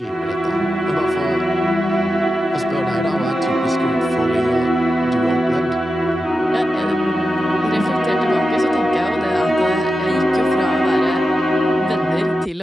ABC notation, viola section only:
X:1
M:4/4
L:1/8
Q:1/4=77
K:none
V:1 name="Viola section"
[E^F]8 | [E^F]8 | [^D^F]8 | [^D^F]8 |]